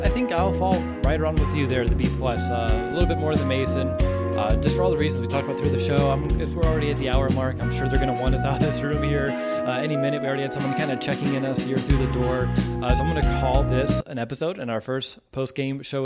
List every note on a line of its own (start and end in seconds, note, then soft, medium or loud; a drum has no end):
0.00 0.13 E2 medium
0.00 0.99 B4 medium
0.04 0.69 E3 medium
0.04 0.71 B3 medium
0.04 0.71 D#4 medium
0.04 kick medium
0.04 closed hi-hat medium
0.09 0.72 G#4 medium
0.38 0.91 E2 medium
0.38 closed hi-hat medium
0.70 1.36 E3 medium
0.70 1.37 B3 medium
0.70 1.37 D#4 medium
0.70 1.38 G#4 medium
0.70 snare loud
0.70 closed hi-hat medium
1.03 1.30 E2 medium
1.03 kick medium
1.03 closed hi-hat medium
1.37 1.78 F#2 medium
1.37 2.67 F#3 medium
1.37 2.38 A#3 medium
1.37 2.36 C#4 medium
1.37 2.37 F4 medium
1.37 kick loud
1.37 closed hi-hat medium
1.69 closed hi-hat medium
1.87 1.99 D#2 medium
1.87 kick medium
2.03 2.29 C#2 medium
2.03 snare loud
2.03 closed hi-hat medium
2.35 2.77 F2 medium
2.35 2.68 A#3 soft
2.35 2.69 C#4 soft
2.35 3.36 F#5 loud
2.35 closed hi-hat medium
2.54 closed hi-hat soft
2.68 3.40 F#3 medium
2.68 3.35 A#3 medium
2.68 3.35 C#4 medium
2.68 kick medium
2.68 closed hi-hat medium
2.87 closed hi-hat soft
3.01 3.27 F#2 medium
3.01 kick medium
3.01 closed hi-hat medium
3.35 3.61 F#2 medium
3.35 4.00 A#3 medium
3.35 4.01 C#4 medium
3.35 4.01 F4 medium
3.35 4.02 D#5 medium
3.35 snare loud
3.35 closed hi-hat medium
3.66 3.93 F2 medium
3.66 closed hi-hat medium
3.99 4.41 F#2 medium
3.99 5.30 F#3 medium
3.99 5.31 A#3 medium
3.99 5.31 C#4 medium
3.99 4.33 C#5 loud
3.99 kick loud
3.99 closed hi-hat medium
4.04 5.32 F4 medium
4.33 4.68 C#5 medium
4.33 closed hi-hat medium
4.50 4.62 D#2 medium
4.50 kick medium
4.66 4.92 C#2 medium
4.66 5.32 A#4 medium
4.66 snare loud
4.66 closed hi-hat medium
4.98 5.40 F#2 medium
4.98 closed hi-hat medium
5.30 5.96 F#3 medium
5.30 5.98 A#3 medium
5.30 5.98 C#4 medium
5.30 5.99 F4 medium
5.30 6.27 A#4 medium
5.30 closed hi-hat medium
5.49 closed hi-hat soft
5.64 5.91 F#2 medium
5.64 closed hi-hat medium
5.97 6.24 C#2 medium
5.97 9.25 F#3 medium
5.97 6.63 A#3 medium
5.97 6.64 C#4 medium
5.97 6.64 F4 medium
5.97 snare loud
5.97 closed hi-hat medium
6.30 6.56 D#2 medium
6.30 kick medium
6.30 closed hi-hat medium
6.62 7.04 B1 medium
6.62 7.62 B2 medium
6.62 7.62 A#3 medium
6.62 7.62 D#4 medium
6.62 7.59 F#4 medium
6.62 kick loud
6.62 closed hi-hat medium
6.96 closed hi-hat medium
7.13 7.26 G#1 medium
7.13 kick medium
7.28 7.55 F#1 medium
7.28 snare loud
7.28 closed hi-hat medium
7.60 8.02 B1 medium
7.60 7.94 A#3 soft
7.60 7.94 D#4 soft
7.60 7.94 F#4 soft
7.60 8.63 F#5 loud
7.60 closed hi-hat medium
7.93 8.58 B2 medium
7.93 8.60 A#3 medium
7.93 8.61 D#4 medium
7.93 8.62 F#4 medium
7.93 kick medium
7.93 closed hi-hat medium
8.15 snare soft
8.27 8.80 B1 loud
8.27 kick medium
8.27 closed hi-hat medium
8.60 9.26 B2 medium
8.60 9.27 A#3 medium
8.60 9.28 D#4 medium
8.60 9.28 F#4 medium
8.60 8.94 D#5 medium
8.60 snare loud
8.60 closed hi-hat medium
8.93 9.20 C#2 medium
8.93 9.25 D#5 loud
8.93 closed hi-hat medium
9.25 10.25 E3 medium
9.25 10.27 B3 medium
9.25 10.24 G#4 medium
9.25 9.96 D#5 loud
9.94 10.29 E5 loud
10.24 10.56 B3 soft
10.24 10.57 D#4 soft
10.24 10.58 G#4 soft
10.24 11.58 F#5 loud
10.56 11.22 C#3 medium
10.56 11.23 B3 soft
10.56 11.24 D#4 medium
10.56 11.25 F#4 medium
10.56 snare medium
10.78 snare medium
11.10 snare medium
11.23 11.88 C#3 medium
11.23 11.90 B3 medium
11.23 11.91 D#4 medium
11.23 11.91 F#4 medium
11.23 snare medium
11.58 snare medium
11.76 snare medium
11.89 12.31 C#2 medium
11.89 12.23 C#3 medium
11.89 12.23 B3 medium
11.89 12.22 F4 medium
11.89 12.20 G#4 loud
11.89 kick loud
11.89 crash medium
12.22 13.21 B3 soft
12.22 13.24 F4 medium
12.22 13.21 G#4 medium
12.22 closed hi-hat medium
12.41 12.79 B1 medium
12.56 snare loud
12.56 closed hi-hat medium
12.56 tambourine medium
12.88 13.16 D#2 medium
12.88 13.23 G#5 loud
12.88 kick loud
12.88 closed hi-hat medium
13.19 13.48 C#2 medium
13.19 14.01 C#3 medium
13.19 14.01 B3 medium
13.19 13.56 F5 loud
13.19 kick medium
13.19 closed hi-hat medium
13.24 14.01 F4 medium
13.24 14.01 G#4 medium
13.54 13.81 B1 medium
13.54 14.01 D#5 loud
13.54 kick medium
13.54 closed hi-hat medium
13.87 14.01 B1 medium
13.87 snare loud
13.87 closed hi-hat loud
13.87 tambourine medium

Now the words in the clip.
I think I'll fall right around with you there the B plus. Uh, a little bit more than Mason, uh, just for all the reasons we talked about through the show. I'm, we're already at the hour mark. I'm sure they're going to want us out of this room here uh, any minute. We already had someone kind of checking in us here through the door, uh, so I'm going to call this an episode and our first post game show